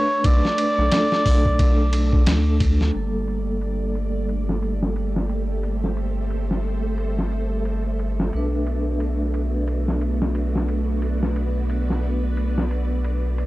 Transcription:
Already playing: A3 D4 A4 B4 C#5
0.24 B1 D5, kick, ride
0.45 snare
0.58 ride
0.76 B1 A3 D4
0.81 A4
0.92 snare, ride
1.12 snare
1.25 B1, kick, open hi-hat
1.45 kick
1.59 kick, ride
1.93 ride
2.13 kick
2.26 D2, snare, ride
2.60 kick, ride
2.81 snare
2.92 G1 G3 A3 A#3 G4 A4 D5, ride
2.97 A4
3.28 ride
3.61 ride
3.95 ride
4.29 ride
4.49 snare
4.62 ride
4.83 snare
4.96 ride
5.16 snare
5.29 ride
5.63 C5, ride
5.84 snare
5.97 ride
6.30 ride
6.51 snare
6.64 open hi-hat
6.98 ride
7.18 snare
7.32 ride
7.65 ride
7.99 ride
8.20 snare
8.31 B1 A3 B3 D4 F#4 D5, ride
8.36 B4
8.67 ride
9.00 ride
9.34 ride
9.68 ride
9.88 snare
10.01 ride
10.22 snare
10.35 ride
10.56 snare
10.68 ride
11.02 B4, ride
11.23 snare
11.36 ride
11.70 ride
11.90 snare
12.03 open hi-hat
12.37 ride
12.58 snare
12.71 ride
13.04 ride
13.38 ride

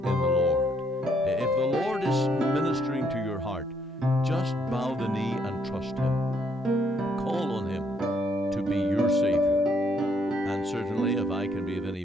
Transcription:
Already playing: C3 G3
0.03 C3 C5
0.39 G4
1.03 E3 D5
1.40 C5
1.73 G4
2.05 C3 D4
2.41 E4
2.71 E3
3.01 E3
4.02 C3
4.33 E4
4.67 A#3
4.99 G3
5.32 E4
5.97 C3
6.33 E4
6.65 A#3
6.98 G3
7.33 E4
7.99 G2 D5
8.66 D4
8.98 B3 D5
9.33 D5
9.66 G4
9.98 G2 D4
10.31 G4
10.97 B3
11.33 F4

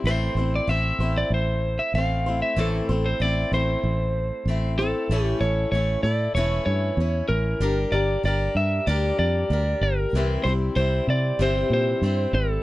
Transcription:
0.04 A1 A2 E3 A3 C4 E4 C5
0.08 C5
0.35 A1 C4 E4 C5
0.40 A3
0.55 D5
0.67 A1 A3 C4 E4 C5 E5
0.99 A1 C4 E4 C5
1.04 A3
1.18 D5
1.30 A1 C5
1.79 E5
1.94 A1 A3 C4 F5
1.98 C5
2.26 A3 C4 E4 C5
2.42 E5
2.56 A1 A2 E3 A3 C4 E4 A4 C5
2.89 A1 A3 C4 E4 C5
3.06 C5
3.20 A1 A3 C4 E4 C5 D5
3.52 A1 C4 E4 C5
3.56 A3
3.83 A1
4.45 A1 A3 C4 E4
4.51 C5
4.79 A3 C4 E4 A4 C5
5.09 A1 A2 E3 A3 C#4 E4 A4
5.24 G4
5.40 A1 C#4 E4 A4 C#5
5.44 A3
5.72 A1 A3 C#4 E4 C#5
5.77 A4
6.03 A2 E4 A4 D5
6.08 A3
6.35 E1 A2 E3 A3 C#4 E4 A4 C#5
6.66 G2 C#5
6.97 E2 C#4
7.01 E4
7.29 A1 A#4
7.60 G1 G3 D4 G4 A#4
7.92 G1 D4 G4 A#4 D5
8.23 G1 G3 D4 G4 A#4 D5
8.55 G2 E5
8.87 D2 G3 D4 G4 A#4 D5
9.19 F2 D5
9.50 D2 G3 D4 G4 A#4
9.81 G1 A#4
10.13 C2 C3 E3 G3
10.17 C4 E4 C5
10.44 C2 C4 E4 C5
10.49 G3
10.75 C2 G3 C4 E4 C5
11.07 C3 D5
11.39 G1 C3 E3 G3 C4 E4 C5
11.70 A#2 C5
12.02 G2 G3 C4 E4
12.06 C5
12.33 G#1 A4

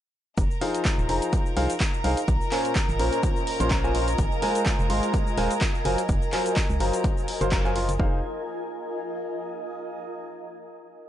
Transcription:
0.37 F1 F4 A#4 A#5, kick, closed hi-hat, shaker
0.51 shaker
0.55 G#5
0.61 F3 D#4 G#4 C5 F5, open hi-hat
0.70 D#5
0.75 A#4, closed hi-hat, shaker
0.85 kick, clap, closed hi-hat, shaker
0.98 D#1, shaker
1.09 F1 F3 D#4 G#4 C5 A#5, open hi-hat
1.22 closed hi-hat, shaker
1.33 kick, closed hi-hat, shaker
1.46 shaker
1.57 C2 F3 D#4 G#4 C5 F5, open hi-hat
1.70 closed hi-hat, shaker
1.80 kick, clap, closed hi-hat, shaker
1.94 shaker
2.04 C2 D#4 G#4 C5 F5, open hi-hat
2.17 closed hi-hat, shaker
2.28 A#1, kick, closed hi-hat, shaker
2.41 shaker
2.52 A#2 C#4 A#4 C5 G#5, clap, open hi-hat
2.65 closed hi-hat, shaker
2.75 kick, clap, closed hi-hat, shaker
2.89 G#1, shaker
2.99 A#1 A#2 C#4 A#4 C5 A#5, open hi-hat
3.13 closed hi-hat, shaker
3.23 kick, closed hi-hat, shaker
3.36 shaker
3.47 open hi-hat
3.60 A#1 A#2 C#4 A#4 C5 C6, closed hi-hat, shaker
3.71 A#2 C#4 A#4 C5 A#5, kick, clap, closed hi-hat, shaker
3.84 A#2 C#4 A#4 C5 G#5, shaker
3.95 C#4 A#4 C5 C6, open hi-hat
4.08 closed hi-hat, shaker
4.18 G#1, kick, closed hi-hat, shaker
4.32 shaker
4.42 G#3 F4 A#4 C5 G#5, open hi-hat
4.55 closed hi-hat, shaker
4.66 kick, clap, closed hi-hat, shaker
4.79 F1, shaker
4.90 G#1 G#3 F4 A#4 C5 C6, open hi-hat
5.03 closed hi-hat, shaker
5.14 kick, closed hi-hat, shaker
5.27 shaker
5.38 D#1 G#3 F4 A#4 C5 G#5, open hi-hat
5.51 closed hi-hat, shaker
5.61 kick, clap, closed hi-hat, shaker
5.75 shaker
5.85 F#1 F#3 F4 A#4 C5 G#5, open hi-hat
5.98 closed hi-hat, shaker
6.09 F#1, kick, closed hi-hat, shaker
6.22 shaker
6.33 F#3 F4 A#4 C5 G#5, clap, open hi-hat
6.46 closed hi-hat, shaker
6.56 kick, clap, closed hi-hat, shaker
6.70 C#2, shaker
6.80 F#1 F#3 F4 A#4 C5 A#5, open hi-hat
6.93 closed hi-hat, shaker
7.04 kick, closed hi-hat, shaker
7.17 shaker
7.28 open hi-hat
7.41 F#1 F#3 F4 A#4 C5 C6, closed hi-hat, shaker
7.52 F#3 F4 A#4 C5 A#5, kick, clap, closed hi-hat, shaker
7.65 F#3 F4 A#4 C5 G#5, shaker
7.76 F3 F4 A#4 C5 C6, open hi-hat
7.89 F#1, closed hi-hat, shaker
7.99 F1 D#4 F4 G#4 C5 F5, kick
8.07 A#4
8.15 D#5
8.21 G#5

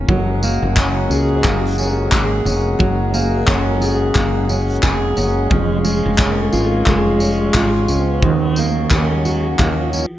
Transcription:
Already playing: A#3 C#4 F#4
0.08 F#1 F#3 G#3 F#4 A#4, kick
0.43 A#3, tambourine
0.62 F#1
0.77 C#4, kick, clap
1.10 C#2 G#4, tambourine
1.44 F#1 A#3, kick, clap
1.78 C#4, tambourine
2.12 G#1 G#4, kick, clap
2.45 F1 C#4, tambourine
2.79 F#1 F#3, kick
3.14 A#3, tambourine
3.47 F#1 C#4, kick, clap
3.81 G#4, tambourine
4.15 F#1 A#3, kick, clap
4.49 C#4, tambourine
4.83 F1 G#4, kick, clap
5.16 F#1 C#4, tambourine
5.50 F1 F3 F4 C#5, kick
5.84 G#3, tambourine
6.06 F1
6.18 C#4, kick, clap
6.52 G#1 F4, tambourine
6.86 F1 G#3, kick, clap
7.20 C#4, tambourine
7.54 G#1 F4, kick, clap
7.88 C#2 C#4, tambourine
8.22 D#2 D#3 F#3 D#4, kick
8.56 A#3, tambourine
8.91 D#2 C#4, kick, clap
9.25 F#4, tambourine
9.59 D#2 A#3, kick, clap
9.93 C#4, tambourine

